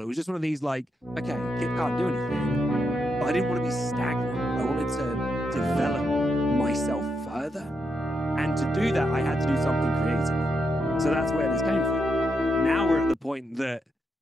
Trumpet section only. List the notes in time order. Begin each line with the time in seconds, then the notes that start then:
1.04 B3
2.29 D4
2.70 B3
3.92 B3
4.34 C4
5.14 C4
5.54 F4
5.75 D4
5.95 D4
7.58 G4 F5
10.80 G4 E5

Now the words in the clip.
It was just one of these like, okay, Kip can't do anything, but I didn't want to be stagnant. I wanted to develop myself further. And to do that, I had to do something creative. So that's where this came from. Now we're at the point that